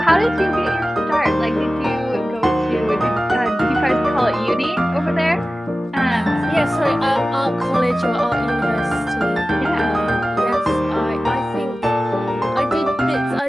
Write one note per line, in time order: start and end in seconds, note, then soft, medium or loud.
0.08 0.33 D#2 medium
0.08 0.26 G3 medium
0.08 0.23 G5 medium
0.08 0.23 G6 medium
0.24 0.38 F5 medium
0.24 0.38 F6 medium
0.38 0.54 G3 soft
0.38 0.55 A#3 soft
0.38 0.55 D#4 soft
0.38 0.52 G5 medium
0.38 0.53 G6 medium
0.53 0.67 D#5 medium
0.53 0.68 D#6 medium
0.66 0.92 A#2 medium
0.66 0.81 G5 medium
0.66 0.82 G6 medium
0.82 0.96 F5 medium
0.82 0.97 F6 medium
0.96 1.12 G3 soft
0.96 1.12 A#3 medium
0.96 1.13 D#4 soft
0.96 1.10 D#5 medium
0.96 1.11 D#6 medium
1.12 1.26 D5 medium
1.12 1.26 D6 medium
1.25 1.51 D#2 medium
1.25 1.43 G3 medium
1.25 1.81 C5 medium
1.25 1.84 C6 medium
1.56 1.72 G3 soft
1.56 1.72 A#3 soft
1.56 1.72 D#4 medium
1.84 2.09 A#2 medium
1.84 2.40 A#4 medium
1.84 2.40 G5 medium
1.84 2.43 A#5 medium
2.13 2.29 G3 soft
2.13 2.30 A#3 medium
2.13 2.30 D#4 medium
2.43 2.68 D#2 medium
2.43 2.60 F#3 medium
2.43 2.84 C5 medium
2.43 2.84 F#5 medium
2.43 2.87 C6 loud
2.72 2.89 F#3 soft
2.72 2.89 A#3 soft
2.72 2.89 D#4 medium
2.89 3.02 D5 medium
2.89 3.02 D6 medium
3.01 3.26 A#2 medium
3.01 3.15 D#5 medium
3.01 3.16 D#6 medium
3.16 3.30 F5 medium
3.16 3.31 F6 medium
3.30 3.46 F#3 soft
3.30 3.46 A#3 medium
3.30 3.47 D#4 medium
3.30 3.45 F#5 medium
3.30 3.45 F#6 loud
3.46 3.60 D#5 medium
3.46 3.60 D#6 medium
3.59 3.85 D#2 medium
3.59 3.77 F#3 soft
3.59 3.74 F5 medium
3.59 3.74 F6 loud
3.75 3.89 F#5 medium
3.75 3.89 F#6 medium
3.89 4.06 F#3 soft
3.89 4.06 A#3 soft
3.89 4.06 D#4 medium
3.89 4.04 D#5 medium
3.89 4.04 D#6 medium
4.05 4.19 D5 medium
4.05 4.19 D6 medium
4.18 4.44 A#2 medium
4.18 4.33 D#5 medium
4.18 4.33 D#6 medium
4.34 4.48 C5 medium
4.34 4.48 C6 medium
4.48 4.65 F#3 soft
4.48 4.65 A#3 soft
4.48 4.65 D#4 soft
4.48 4.63 D5 medium
4.48 4.63 D6 medium
4.63 4.78 D#5 medium
4.63 4.78 D#6 medium
4.77 5.03 F2 medium
4.77 5.93 F5 medium
4.77 5.93 D6 medium
4.77 5.96 F6 medium
5.07 5.24 F3 soft
5.07 5.24 A#3 soft
5.07 5.24 D4 soft
5.37 5.62 A#2 medium
5.67 5.83 F3 soft
5.67 5.84 A#3 soft
5.67 5.84 D4 soft
5.96 6.22 F2 medium
5.96 6.14 A3 soft
5.96 6.11 G5 medium
5.96 6.12 G6 medium
6.12 6.26 A#5 medium
6.12 6.27 A#6 medium
6.26 6.49 G1 medium
6.26 6.48 G2 medium
6.26 6.41 A5 medium
6.26 6.41 A6 medium
6.43 6.56 G5 medium
6.43 6.57 G6 medium
6.57 6.79 A#1 medium
6.57 6.79 A#2 medium
6.57 6.71 F5 medium
6.57 6.71 F6 medium
6.72 6.86 D#5 medium
6.72 6.86 D#6 medium
6.85 7.07 A1 medium
6.85 7.08 A2 medium
6.85 7.00 D5 medium
6.85 7.00 D6 medium
7.02 7.16 C5 medium
7.02 7.16 C6 medium
7.16 7.41 A#2 medium
7.16 7.33 D4 soft
7.16 7.57 A#4 medium
7.16 7.57 F5 medium
7.16 7.60 A#5 medium
7.46 7.62 F3 soft
7.46 7.62 A#3 soft
7.46 7.62 D4 soft
7.61 7.75 C5 medium
7.61 7.75 C6 medium
7.74 7.99 F2 medium
7.74 7.88 D5 medium
7.74 7.89 D6 medium
7.90 8.04 D#5 medium
7.90 8.04 D#6 medium
8.03 8.19 F3 soft
8.03 8.20 A#3 soft
8.03 8.20 D4 soft
8.03 8.17 F5 medium
8.03 8.18 F6 medium
8.19 8.32 D5 medium
8.19 8.33 D6 medium
8.32 8.57 D2 medium
8.32 8.46 F5 medium
8.32 8.47 F6 medium
8.48 8.62 G5 medium
8.48 8.62 G6 medium
8.62 8.79 F3 soft
8.62 8.79 A#3 soft
8.62 8.79 D4 soft
8.62 8.76 F5 medium
8.62 8.77 F6 medium
8.78 8.91 G5 medium
8.78 8.92 G6 medium
8.91 9.16 D2 medium
8.91 9.06 F5 medium
8.91 9.06 F6 medium
9.07 9.21 G5 medium
9.07 9.21 G6 medium
9.21 9.37 F3 medium
9.21 9.38 A#3 soft
9.21 9.38 D4 medium
9.21 9.35 F5 medium
9.21 9.35 F6 loud
9.36 9.50 A5 medium
9.36 9.50 A6 medium
9.49 9.74 D#2 medium
9.49 9.67 G3 medium
9.49 9.64 G5 medium
9.49 9.64 G6 medium
9.65 9.79 F5 medium
9.65 9.80 F6 medium
9.79 9.95 G3 soft
9.79 9.95 A#3 soft
9.79 9.96 G4 medium
9.79 9.93 G5 medium
9.79 9.94 G6 loud
9.95 10.09 D#5 medium
9.95 10.09 D#6 medium
10.08 10.33 A#2 medium
10.08 10.22 G5 medium
10.08 10.23 G6 loud
10.23 10.37 F5 medium
10.23 10.37 F6 medium
10.37 10.53 G3 soft
10.37 10.54 A#3 soft
10.37 10.54 G4 medium
10.37 10.52 D#5 medium
10.37 10.52 D#6 loud
10.52 10.67 D5 medium
10.52 10.67 D6 medium
10.66 10.91 D#2 medium
10.66 10.84 G3 medium
10.66 11.22 C5 medium
10.66 11.25 C6 loud
10.96 11.12 G3 soft
10.96 11.12 A#3 medium
10.96 11.13 G4 medium
11.25 11.50 A#2 medium
11.25 11.81 A#4 medium
11.25 11.81 G5 medium
11.25 11.84 A#5 medium
11.54 11.70 G3 medium
11.54 11.71 A#3 soft
11.54 11.71 G4 medium
11.83 12.08 A#2 medium
11.83 12.25 A4 medium
11.83 12.25 D5 medium
11.83 12.27 A5 loud
12.12 12.29 G3 soft
12.12 12.29 D4 soft
12.12 12.29 G4 soft
12.28 12.42 A#4 medium
12.28 12.42 A#5 medium
12.42 12.67 A#2 medium
12.42 12.56 C5 medium
12.42 12.57 C6 medium
12.57 12.72 D5 medium
12.57 12.72 D6 medium
12.71 12.87 G3 soft
12.71 12.88 D4 soft
12.71 12.88 G4 medium
12.71 12.86 E5 medium
12.71 12.86 E6 medium
12.86 13.01 D5 medium
12.86 13.01 D6 medium
12.99 13.25 C3 medium
12.99 13.15 F5 medium
12.99 13.15 F6 loud
13.14 13.39 G5 medium
13.14 13.39 G6 medium
13.30 13.39 A3 soft
13.30 13.39 C4 soft
13.30 13.39 F4 soft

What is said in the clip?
how did you get your start? Like, did you go to, did, uh, do you guys call it uni over there? Um, yeah, sorry, um, art college or art university. Yeah. Um, yes, I, I think I did bits, I